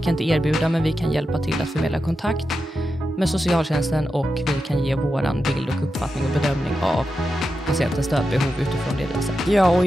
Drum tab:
CC |--------|--------|--------|x-------|
HH |--------|--------|--------|--------|
CP |--x---xx|--x---xx|--x---xx|--x---xx|
SD |--o---o-|--o---o-|--o---o-|--o---o-|
BD |--------|--------|--------|o-o-o-o-|

CC |--------|
HH |xxxxxxxx|
CP |--x---xx|
SD |--o---o-|
BD |o-o-o-o-|